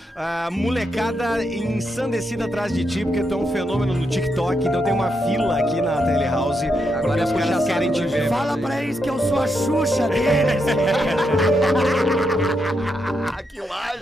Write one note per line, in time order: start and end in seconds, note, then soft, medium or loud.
0.56 0.91 F2 soft
0.94 1.26 A#3 soft
0.94 1.26 D4 soft
0.94 1.26 A#4 soft
1.29 1.61 A#3 soft
1.29 1.61 D4 soft
1.29 1.62 A#4 soft
1.65 1.99 A#2 soft
1.99 2.31 D4 soft
1.99 2.32 A#4 soft
2.35 2.66 A#3 soft
2.35 2.66 D4 soft
2.35 2.67 A#4 soft
2.70 3.03 F2 soft
3.04 3.36 C4 soft
3.04 3.36 D#4 soft
3.04 3.36 A4 soft
3.40 3.71 C4 soft
3.40 3.71 D#4 soft
3.40 3.71 A4 soft
3.73 4.08 C2 soft
4.10 4.45 D#4 soft
4.10 4.45 A4 soft
4.48 4.83 C4 soft
4.48 4.83 D#4 soft
4.48 4.83 A4 soft
4.66 4.86 F5 medium
4.85 5.23 A#2 soft
4.85 5.04 G5 medium
5.02 5.22 F5 medium
5.22 5.58 A#3 soft
5.22 5.58 D4 soft
5.22 5.59 F4 soft
5.22 5.42 D5 medium
5.40 5.60 F5 medium
5.59 5.95 A#3 soft
5.59 5.95 D4 soft
5.59 5.96 F4 soft
5.59 5.80 D#5 medium
5.78 5.98 D5 medium
5.97 6.35 F2 soft
5.97 6.16 F5 medium
6.14 6.34 D#5 soft
6.33 6.68 D4 soft
6.33 6.68 F4 soft
6.33 6.52 D5 medium
6.50 6.70 F5 soft
6.69 7.04 A#3 soft
6.69 7.04 D4 soft
6.69 7.04 F4 soft
6.69 6.89 D#5 medium
6.87 7.06 D5 medium
7.04 7.41 A2 soft
7.04 7.23 C5 medium
7.21 7.59 F5 medium
7.42 7.75 C4 soft
7.42 7.75 D#4 soft
7.42 7.76 F4 soft
7.58 7.78 D#5 medium
7.76 8.10 C4 soft
7.76 8.11 D#4 soft
7.76 8.11 F4 soft
7.76 7.96 D5 medium
7.94 8.13 C5 soft
8.12 8.49 A#2 soft
8.12 8.85 D5 medium
8.50 8.82 A#3 soft
8.50 8.83 D4 soft
8.50 8.83 F4 soft
8.86 9.19 A#3 soft
8.86 9.19 D4 soft
8.86 9.19 F4 soft
9.02 9.21 C5 medium
9.19 9.56 G2 soft
9.19 9.38 D5 medium
9.36 9.56 C5 medium
9.55 9.90 A#3 soft
9.55 9.90 D4 soft
9.55 9.90 G4 soft
9.55 9.74 A#4 medium
9.73 9.92 D5 medium
9.92 10.25 A#3 soft
9.92 10.25 D4 soft
9.92 10.25 G4 soft
9.92 10.10 C5 medium
10.09 10.27 A#4 medium
10.26 10.62 D2 soft
10.26 10.44 D5 medium
10.44 10.62 C5 medium
10.60 10.95 D4 soft
10.60 10.95 G4 soft
10.60 10.79 A#4 medium
10.77 10.97 D5 medium
10.95 11.28 A#3 soft
10.95 11.29 D4 soft
10.95 11.29 G4 soft
10.95 11.14 C5 medium
11.12 11.31 A#4 medium
11.31 11.66 F#2 soft
11.31 11.48 A4 medium
11.48 11.83 D5 medium
11.67 11.98 C4 soft
11.67 11.98 D4 soft
11.67 11.99 A4 soft
11.82 12.01 C5 medium
11.99 12.32 C4 soft
11.99 12.33 D4 soft
11.99 12.15 A4 soft
11.99 12.18 A#4 medium
12.16 12.35 A4 medium
12.33 12.70 G2 medium
12.33 13.06 A#4 medium
12.72 13.04 A#3 soft
12.72 13.04 D4 soft
12.72 13.04 G4 soft
13.07 13.31 A#3 soft
13.07 13.31 D4 soft
13.07 13.31 G4 soft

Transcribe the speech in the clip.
ah, molecada ensandecida atrás de ti, porque tu é um fenômeno no TikTok. Então tem uma fila aqui na Telehouse. Agora Porque é os caras querem te ver. Fala aí. pra eles que eu sou a Xuxa deles, querido. Que laje.